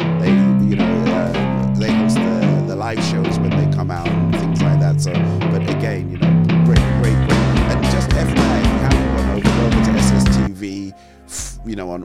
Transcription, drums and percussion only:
6.76 kick, closed hi-hat
7.04 closed hi-hat
7.30 snare, closed hi-hat
7.57 kick, closed hi-hat
7.84 closed hi-hat
8.11 kick, closed hi-hat
8.37 snare, closed hi-hat
8.64 kick, closed hi-hat
8.91 kick, closed hi-hat
9.18 closed hi-hat
9.45 snare, closed hi-hat
9.72 kick, closed hi-hat
9.99 closed hi-hat
10.26 kick, closed hi-hat

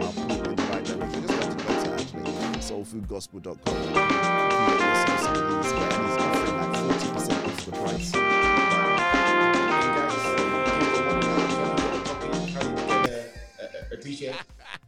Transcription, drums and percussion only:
0.01 open hi-hat, claves, shekere
0.17 closed hi-hat, high conga
0.29 closed hi-hat, high conga, claves, shekere
0.45 kick
0.57 snare, closed hi-hat, high conga, shekere
0.73 kick, closed hi-hat, claves
0.85 closed hi-hat, high conga, shekere
1.13 kick, closed hi-hat, high conga, low conga, shekere
1.29 snare, closed hi-hat, claves
1.41 kick, closed hi-hat, high conga, low conga, shekere
1.58 snare
1.68 kick, snare, closed hi-hat, high conga, claves, shekere
1.85 kick, closed hi-hat
1.97 closed hi-hat, high conga, shekere
2.25 open hi-hat, claves, shekere
2.39 snare, closed hi-hat, high conga
2.53 kick, crash
3.66 kick, crash, shekere
3.82 closed hi-hat, shekere
3.94 closed hi-hat, claves, shekere
4.09 kick, snare, closed hi-hat, shekere
4.23 closed hi-hat, shekere
4.39 shekere
4.50 kick, open hi-hat, claves, shekere
4.66 snare, closed hi-hat, shekere
4.78 snare, closed hi-hat, claves, shekere
4.94 closed hi-hat, shekere
5.07 kick, snare, closed hi-hat, shekere
5.22 snare, closed hi-hat, claves, shekere
5.35 kick, closed hi-hat, shekere
5.50 closed hi-hat, shekere
5.63 open hi-hat, shekere
5.77 snare, closed hi-hat, claves, shekere
5.91 kick, snare, closed hi-hat, shekere
6.06 shekere
6.18 snare, closed hi-hat, claves, shekere
6.33 kick, snare, closed hi-hat, shekere
6.46 closed hi-hat, shekere
6.62 closed hi-hat, shekere
6.74 kick, open hi-hat, claves, shekere
6.90 snare, shekere
7.01 closed hi-hat, claves, shekere
7.17 closed hi-hat, shekere
7.30 kick, snare, closed hi-hat, shekere
7.45 snare, closed hi-hat, claves, shekere
7.58 kick, closed hi-hat, shekere
7.74 closed hi-hat, shekere
7.87 open hi-hat, shekere
8.00 claves, shekere
8.14 kick, closed hi-hat, shekere
8.30 snare, closed hi-hat, shekere
8.41 snare, closed hi-hat, claves, shekere
8.56 kick, snare, closed hi-hat, shekere
8.70 closed hi-hat, shekere
8.85 shekere
8.97 kick, open hi-hat, claves, shekere
9.13 snare, closed hi-hat, shekere
9.25 closed hi-hat, claves, shekere
9.41 closed hi-hat, shekere
9.53 kick, snare, closed hi-hat, shekere
9.68 snare, closed hi-hat, claves, shekere
9.81 kick, closed hi-hat, shekere
9.96 closed hi-hat, shekere
10.09 open hi-hat, shekere
10.24 closed hi-hat, claves, shekere
10.37 kick, snare, closed hi-hat, shekere
10.54 shekere
10.66 snare, closed hi-hat, claves, shekere
10.81 kick, snare, closed hi-hat, shekere
10.94 closed hi-hat, shekere
11.09 closed hi-hat, shekere
11.22 kick, open hi-hat, claves, shekere
11.37 snare, shekere
11.49 closed hi-hat, claves, shekere
11.64 closed hi-hat, shekere
11.77 kick, snare, closed hi-hat, shekere
11.92 snare, closed hi-hat, claves, shekere
12.05 kick, snare, closed hi-hat, shekere
12.21 closed hi-hat, shekere
12.33 open hi-hat, shekere
12.48 claves, shekere
12.61 kick, closed hi-hat, shekere
12.76 snare, closed hi-hat, shekere
12.89 snare, closed hi-hat, claves, shekere

